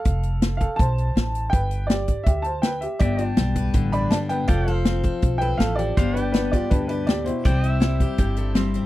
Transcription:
Already playing: A4 F5
0.05 F1, kick, closed hi-hat
0.23 closed hi-hat
0.42 snare, closed hi-hat
0.57 A4 F5, kick, closed hi-hat
0.76 B1 C5 A5, kick, closed hi-hat
0.98 closed hi-hat
1.16 A1, snare, closed hi-hat
1.35 closed hi-hat
1.50 G1 B4 G5, kick, closed hi-hat
1.71 closed hi-hat
1.87 G4 D5, snare, closed hi-hat
2.08 kick, closed hi-hat
2.24 D2 G4 E5, kick, closed hi-hat
2.42 C5 A5, closed hi-hat
2.62 B4 G5, snare, closed hi-hat
2.81 G4 E5, closed hi-hat
2.99 G1 G2 B3 G4 D5 E5 G5, kick, closed hi-hat
3.17 D4 F4 D5, closed hi-hat
3.26 D5
3.37 B1 G3, snare, closed hi-hat
3.56 B4, kick, closed hi-hat
3.74 A1 D3, kick, closed hi-hat
3.92 D4 D5 B5, closed hi-hat
4.11 G1 G3 D5 A5, snare, closed hi-hat
4.29 B3 B4 G5, closed hi-hat
4.48 F1 F3 F4 A4 D5 F5 G5, kick, closed hi-hat
4.65 A4 F5, closed hi-hat
4.73 C5 F5
4.85 C4, snare, closed hi-hat
5.04 A4, kick, closed hi-hat
5.22 B1, kick, closed hi-hat
5.38 A4 B4 G5, closed hi-hat
5.58 A1 E3 A4 F5, snare, closed hi-hat
5.76 F3 G4 D5, closed hi-hat
5.97 G1 G2 B3 D4 G4 C5 F5, kick, closed hi-hat
6.14 D4 G4 B4, closed hi-hat
6.22 D5 G5
6.32 B3 D4 B4, snare, closed hi-hat
6.52 F4 G4 D5, kick, closed hi-hat
6.70 D2 G2 D4 B4, kick, closed hi-hat
6.88 D4 G4 B4, closed hi-hat
7.07 A2 G4 D5, snare, closed hi-hat
7.25 B2 E4 C5, closed hi-hat
7.45 C2 C3 G3 C4 E4 G4 D5 G5, kick, closed hi-hat
7.64 E4, closed hi-hat
7.70 E5
7.80 G3 E4, snare, closed hi-hat
8.00 G4, kick, closed hi-hat
8.18 G1 G2 G4, kick, closed hi-hat
8.36 E4 A4, closed hi-hat
8.55 G3 C4, snare, closed hi-hat
8.74 C4, closed hi-hat

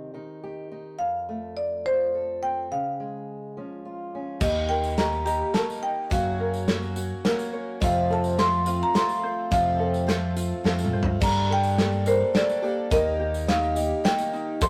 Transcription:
Already playing: C3 D#3 C4 D#4 G4 D#5
0.14 D#3 D#4
0.43 G4
0.72 D#4
0.99 F2 F5
1.29 A3
1.57 D5
1.85 F3 C4 C5
2.15 A4
2.43 C4 G5
2.71 C#3 F5
3.00 G#3
3.57 F3 C#4
3.85 F4
4.15 C#4
4.40 D#2 D#3 A#3 D#4 G4 D#5, kick, crash, tambourine
4.69 A#4 G5, tambourine
4.84 tambourine
4.97 D#3 A#3 D#4 G4 A#5, snare, closed hi-hat
5.12 tambourine
5.25 A#3 D#4 G4 A#5, tambourine
5.53 D#3 A#3 D#4 G4 A#4 A5, snare, closed hi-hat, tambourine
5.70 tambourine
5.83 D#5 G5
6.10 F#2 C#3 F#3 A#3 C#4 F#4 F5, kick, closed hi-hat, tambourine
6.40 A#4
6.54 tambourine
6.68 F#3 A#3 C#4 F#4 C#5, snare, closed hi-hat
6.83 tambourine
6.96 F#4, tambourine
7.24 F#3 A#3 C#4 F#4 A#4, snare, closed hi-hat, tambourine
7.39 tambourine
7.53 C#5
7.80 F2 C3 F3 A3 C4 F4 F5, kick, closed hi-hat, tambourine
8.10 A4 A5, tambourine
8.24 tambourine
8.37 F3 A3 C4 F4 C6, snare, closed hi-hat
8.52 tambourine
8.65 F3 A3 C4 F4, tambourine
8.83 A#5
8.94 F3 A3 C4 F4 A4 C6, snare, closed hi-hat, tambourine
9.09 tambourine
9.23 C5
9.51 F2 C3 F3 A3 C4 F4 F5, kick, closed hi-hat, tambourine
9.80 A4
9.94 tambourine
10.07 F3 A3 C4 F4 C5, snare, closed hi-hat
10.36 F4, tambourine
10.64 F2 F3 A3 C4 F4 A4, snare
10.79 tambourine
10.85 mid tom
10.93 G2 C5
11.03 floor tom
11.20 G2 D3 G3 A#3 D4 A4 A#5, kick, crash, tambourine
11.50 A4 G5
11.63 tambourine
11.77 G3 A#3 D4 G4 A4, snare, closed hi-hat
11.92 tambourine
12.05 G3 A#3 D4 A4 A#4 C5, tambourine
12.34 G3 A#3 D4 A4 D5, snare, closed hi-hat
12.49 tambourine
12.62 G3 A#3 D4 G4 A4, tambourine
12.90 D#2 D#3 A#3 D#4 G4 A#4 D#5, kick, closed hi-hat, tambourine
13.20 G4
13.34 tambourine
13.47 D#3 A#3 D#4 G4 F5, snare, closed hi-hat
13.63 tambourine
13.75 A#3 D#4 G4, tambourine
14.04 D#3 A#3 D#4 G4 G5, snare, closed hi-hat
14.18 tambourine
14.33 D#4, tambourine
14.61 F2 C3 G3 A3 C4 F4 A4 C6, kick, closed hi-hat, tambourine

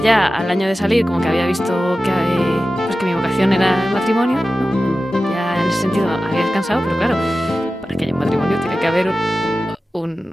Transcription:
Already playing: D2 A3 D5
0.00 A3 D4 F4
0.39 A3 D4 F4
0.79 F2
1.01 F4
1.17 A3 C4 F4 A4
1.28 G4
1.58 A3 C4 F4 A4
1.68 A#4
1.98 C2 A4
2.38 A3 C4 F4
2.76 A3 C4 F4 A4
2.88 A#4
3.15 C2 A4
3.45 A#4
3.52 A3 C4 F4 A4
3.63 G4
3.93 A3 C4 F4 A4
4.25 F4
4.33 C2 E4
4.44 G4
4.71 G3 C4 E4 C5
5.12 G3 C4 E4 C5
5.24 D5
5.53 A1 C5
5.84 D5
5.92 A3 C4 E4 C5
6.06 A#4
6.31 A3 C4 E4 C5
6.64 A#4
6.71 E2 A4
6.85 C5
7.10 A3 C4 E4 E5
7.48 A3 C4 E4
7.88 F1
8.12 F4
8.25 A3 C4 F4 A4
8.39 G4
8.63 A3 C4 F4 A4
8.76 A#4
9.05 A1 A4
9.43 A3 C#4 E4

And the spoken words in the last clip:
ya al año de salir, como que había visto que, eh, pues que mi vocación era el matrimonio, ¿no? Ya en ese sentido había descansado, pero claro, para que haya un matrimonio tiene que haber un,